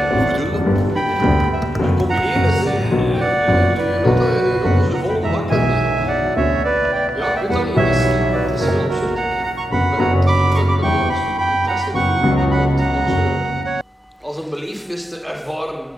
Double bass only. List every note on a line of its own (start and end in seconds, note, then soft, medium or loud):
0.12 0.35 A1 medium
0.40 0.67 F1 medium
0.68 0.91 G1 medium
1.24 1.47 D2 medium
1.80 2.03 F#1 medium
2.36 2.59 F#1 medium
2.64 2.92 A1 soft
2.92 3.16 B1 medium
3.49 3.73 F#1 medium
4.06 4.30 B1 medium
4.65 4.89 F#1 medium
5.22 5.46 E2 medium
5.50 6.31 B1 medium
6.36 6.59 D2 medium
7.48 7.71 E2 medium
7.76 8.55 B1 loud
8.60 8.83 F#1 medium
9.71 9.94 F#1 medium
9.99 10.79 F#1 loud
10.83 11.06 E2 medium
11.94 12.18 F#1 medium
12.23 13.03 C#2 loud
13.07 13.31 F#1 medium